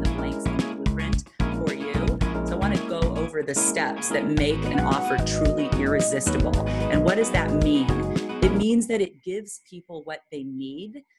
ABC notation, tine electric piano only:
X:1
M:4/4
L:1/16
Q:1/4=111
K:G#m
V:1 name="Tine electric piano"
z [G,CEA]6 z3 [G,CEA]3 z [G,CEA]2 | [G,CEA] [G,CEA]6 z3 [G,CEA]3 z [G,CEA]2 | z2 [G,DFB]3 z [G,DFB]3 z [G,DFG]3 z [G,DFB]2- | [G,DFB] z [G,DFB]3 z [G,DFB]3 z [G,DFG]3 z [G,CEA]2 |]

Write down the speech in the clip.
the blanks in the blueprint for you. So I want to go over the steps that make an offer truly irresistible. And what does that mean? It means that it gives people what they need